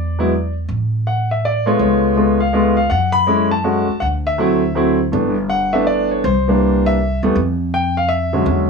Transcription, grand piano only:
0.00 0.53 D5 medium
0.19 0.31 F#3 medium
0.19 0.31 G#3 medium
0.19 0.31 B3 medium
0.19 0.31 E4 medium
1.07 1.29 F#5 medium
1.31 1.44 E5 medium
1.45 1.69 D5 medium
1.66 2.14 G#3 medium
1.66 2.14 A3 medium
1.66 2.14 B3 medium
1.66 2.14 F4 medium
1.66 1.79 C#5 medium
1.81 2.43 C#5 medium
2.16 2.38 G#3 medium
2.16 2.38 A3 medium
2.16 2.38 B3 medium
2.16 2.39 F4 medium
2.40 2.75 F5 medium
2.53 2.75 G#3 medium
2.53 2.75 A3 medium
2.53 2.75 B3 medium
2.53 2.76 F4 medium
2.77 2.91 F5 medium
2.90 3.15 F#5 loud
3.12 3.52 B5 loud
3.27 3.49 G#3 medium
3.27 3.49 A3 medium
3.27 3.49 C#4 medium
3.27 3.49 E4 medium
3.51 4.03 A5 medium
3.64 3.86 G#3 medium
3.64 3.86 A3 medium
3.64 3.86 C#4 medium
3.64 3.86 F#4 medium
4.00 4.06 F#5 loud
4.27 4.96 E5 loud
4.38 4.60 F#3 medium
4.38 4.60 A3 medium
4.38 4.61 C4 medium
4.38 4.61 E4 medium
4.75 4.97 F#3 medium
4.75 4.97 A3 medium
4.75 4.97 C4 medium
4.75 4.98 E4 medium
5.12 5.34 E3 medium
5.12 5.34 A3 medium
5.12 5.34 B3 medium
5.12 5.34 D4 medium
5.50 5.74 F#5 loud
5.73 6.21 E3 medium
5.73 6.21 A3 medium
5.73 6.22 B3 medium
5.73 6.22 D4 medium
5.73 5.87 E5 medium
5.87 6.09 D5 loud
6.11 6.25 C#5 medium
6.25 6.87 C5 loud
6.48 6.96 E3 medium
6.48 6.96 G3 medium
6.48 6.96 A#3 medium
6.48 6.96 D4 medium
6.86 7.20 E5 loud
7.23 7.34 E3 medium
7.23 7.35 G3 medium
7.23 7.35 A3 medium
7.23 7.35 B3 medium
7.74 7.98 G5 loud
7.97 8.09 F5 loud
8.09 8.69 E5 medium
8.33 8.44 D3 medium
8.33 8.45 F#3 medium
8.33 8.45 G#3 medium
8.33 8.45 C#4 medium
8.46 8.68 D3 medium
8.46 8.68 F#3 medium
8.46 8.68 G#3 medium
8.46 8.68 C#4 medium

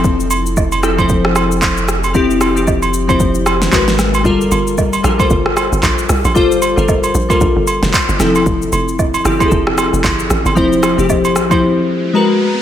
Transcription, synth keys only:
0.00 0.62 F3 medium
0.00 0.63 C4 medium
0.00 0.63 E4 medium
0.00 0.64 A4 loud
0.82 0.95 F3 medium
0.82 0.95 C4 medium
0.82 0.96 E4 medium
0.82 0.96 A4 medium
0.97 1.81 F3 medium
0.97 1.82 C4 medium
0.97 1.82 E4 medium
0.97 1.83 C5 medium
2.13 2.47 F3 loud
2.13 2.47 C4 loud
2.13 2.47 E4 loud
2.13 2.48 G4 loud
2.55 2.96 F3 medium
2.55 2.96 C4 medium
2.55 2.97 E4 medium
2.55 2.97 G4 medium
3.07 3.72 F3 medium
3.07 3.72 C4 medium
3.07 3.73 E4 medium
3.07 3.73 C5 medium
3.71 4.16 G#3 medium
3.71 4.16 F#4 medium
3.71 4.17 A#4 medium
3.71 4.17 B4 loud
4.24 4.89 G3 loud
4.24 4.90 F4 loud
4.24 4.90 A4 medium
4.24 4.91 A#4 loud
5.03 5.16 G3 medium
5.03 5.16 F4 medium
5.03 5.17 A4 medium
5.03 5.17 A#4 medium
5.18 6.02 G3 medium
5.18 6.03 F4 medium
5.18 6.03 A4 medium
5.18 6.03 C5 medium
6.34 6.68 G3 loud
6.34 6.68 F4 loud
6.34 6.68 A4 loud
6.34 6.69 C5 loud
6.76 7.17 G3 medium
6.76 7.18 F4 medium
6.76 7.18 A4 medium
6.76 7.18 A#4 medium
7.29 8.13 G3 medium
7.29 8.13 F4 medium
7.29 8.14 A4 medium
7.29 8.14 A#4 medium
8.19 9.04 F3 medium
8.19 9.05 C4 medium
8.19 9.05 E4 medium
8.19 9.06 A4 loud
9.24 9.37 F3 medium
9.24 9.37 C4 medium
9.24 9.38 E4 medium
9.24 9.38 G4 medium
9.39 10.23 F3 medium
9.39 10.24 C4 medium
9.39 10.24 E4 medium
9.39 9.46 G#4 medium
9.48 10.28 A4 medium
10.55 10.88 F3 loud
10.55 10.89 C4 loud
10.55 10.89 E4 loud
10.55 10.90 C5 loud
10.97 11.38 F3 medium
10.97 11.38 C4 medium
10.97 11.39 E4 medium
10.97 11.39 G4 medium
11.50 12.14 F3 medium
11.50 12.14 C4 medium
11.50 12.15 E4 medium
11.50 12.15 C5 medium
12.13 12.58 G#3 medium
12.13 12.58 F#4 medium
12.13 12.59 A#4 medium
12.13 12.59 B4 loud
12.13 12.62 A#5 medium

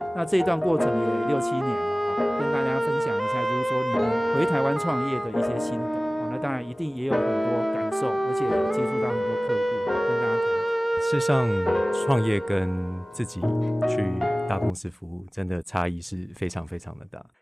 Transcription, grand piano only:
0.00 0.81 G#3 medium
0.00 0.62 F#4 medium
0.00 0.38 G#4 soft
0.00 0.41 A#4 medium
0.00 0.79 C5 medium
0.00 0.81 C#5 medium
0.00 0.38 F5 medium
0.40 0.61 A#4 medium
0.40 0.60 F#5 medium
0.61 0.99 F#4 soft
0.61 0.79 D#5 medium
0.78 2.03 A#3 medium
0.78 2.03 G#4 medium
0.78 2.04 C5 medium
0.78 2.04 D#5 medium
2.17 3.59 A#3 medium
2.17 3.59 G#4 medium
2.17 3.59 C5 medium
2.17 3.60 D#5 medium
3.94 5.19 A#3 medium
3.94 5.19 G#4 medium
3.94 5.19 C5 medium
3.94 4.03 D#5 medium
4.02 5.23 F5 medium
5.34 6.75 A#3 medium
5.34 6.75 G#4 medium
5.34 6.75 C5 medium
5.34 5.42 D5 medium
5.42 6.79 D#5 medium
7.10 8.35 A3 medium
7.10 8.36 G4 medium
7.10 8.36 B4 medium
7.10 8.36 D5 medium
8.49 9.87 A3 medium
8.49 9.87 G4 medium
8.49 9.88 B4 medium
8.49 9.88 D5 medium
9.86 11.30 G#3 medium
9.86 11.30 F#4 medium
9.86 11.30 A#4 medium
9.86 9.95 C5 medium
9.95 11.34 C#5 medium
11.66 13.07 G#3 medium
11.66 13.07 F#4 medium
11.66 13.07 A#4 medium
11.66 11.73 B4 medium
11.75 13.11 C5 loud
13.42 14.57 A#2 soft
13.42 14.57 G#3 soft
13.42 14.57 D#4 medium
13.82 14.20 F#4 medium
13.82 14.23 D#5 medium
14.21 14.70 G#4 medium
14.21 14.70 F5 medium
14.61 14.70 A#2 soft
14.61 14.70 G#3 soft
14.61 14.70 D#4 medium

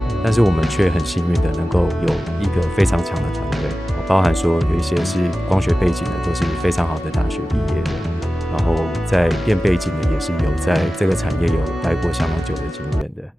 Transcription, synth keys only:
0.00 1.28 B3 medium
0.00 1.28 D4 medium
0.00 1.29 F#4 medium
0.00 1.29 A4 medium
0.00 1.29 C#5 medium
1.34 2.72 G3 medium
1.34 2.73 D4 medium
1.34 2.73 E4 medium
1.34 2.74 F#4 medium
1.34 2.74 A4 medium
2.79 4.17 B3 medium
2.79 4.17 E4 medium
2.79 4.18 G4 medium
2.79 4.18 A4 medium
2.79 4.19 E5 medium
4.23 5.62 B3 medium
4.23 5.62 D4 medium
4.23 5.62 E4 medium
4.23 5.63 F#4 medium
4.23 5.63 C#5 medium
5.67 7.06 B3 medium
5.67 7.06 D4 medium
5.67 7.07 F#4 medium
5.67 7.07 A4 medium
5.67 7.08 C#5 medium
7.12 8.51 G3 medium
7.12 8.51 D4 medium
7.12 8.51 E4 medium
7.12 8.52 F#4 medium
7.12 8.52 A4 medium
8.57 9.95 B3 medium
8.57 9.96 E4 medium
8.57 9.96 G4 medium
8.57 9.96 A4 medium
8.57 9.97 E5 medium
10.02 11.40 B3 medium
10.02 11.40 D4 medium
10.02 11.41 E4 medium
10.02 11.41 F#4 medium
10.02 11.42 C#5 medium
11.46 12.85 B3 medium
11.46 12.85 D4 medium
11.46 12.85 F#4 medium
11.46 12.86 A4 medium
11.46 12.86 C#5 medium
12.91 13.01 G3 medium
12.91 13.01 D4 medium
12.91 13.01 E4 medium
12.91 13.01 F#4 medium
12.91 13.01 A4 medium

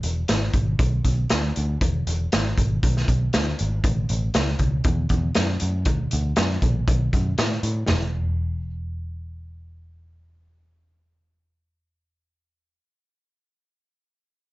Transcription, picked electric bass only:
0.04 0.23 E1 medium
0.29 0.48 G#1 medium
0.54 0.73 G#1 medium
0.80 0.99 B1 loud
1.05 1.24 B1 medium
1.32 1.51 D2 medium
1.57 1.76 D2 medium
1.81 2.00 E1 medium
2.07 2.26 E1 medium
2.34 2.52 G#1 medium
2.58 2.77 G#1 medium
2.84 3.02 B1 medium
3.09 3.27 B1 medium
3.35 3.53 D2 medium
3.61 3.79 G#1 medium
3.84 4.03 A1 medium
4.10 4.29 A1 medium
4.36 4.54 C#2 medium
4.59 4.79 C#2 medium
4.85 5.04 E2 medium
5.10 5.29 E2 medium
5.37 5.56 F#2 medium
5.62 5.86 F#2 medium
5.86 6.05 D2 medium
6.13 6.32 D2 medium
6.38 6.57 F#2 medium
6.62 6.81 A#1 medium
6.88 7.07 B1 medium
7.14 7.33 F#2 medium
7.38 7.58 A2 medium
7.63 7.83 A2 medium
7.91 12.78 E1 medium

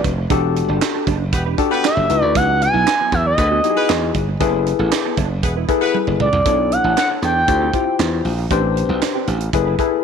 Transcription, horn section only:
1.32 1.44 B3 medium
1.32 1.44 G4 medium
1.32 1.44 B4 loud
1.71 1.87 B3 loud
1.71 1.87 G4 loud
1.71 1.88 B4 loud
3.37 3.49 B3 medium
3.37 3.48 F#4 medium
3.37 3.49 G#4 medium
3.37 3.49 B4 medium
3.76 3.93 B3 loud
3.76 3.92 F#4 loud
3.76 3.92 G#4 loud
3.76 3.93 B4 loud
5.43 5.54 B3 medium
5.43 5.54 E4 medium
5.43 5.54 G#4 medium
5.43 5.54 B4 medium
5.82 5.98 B3 loud
5.82 5.98 E4 loud
5.82 5.98 G#4 loud
5.82 5.98 B4 loud

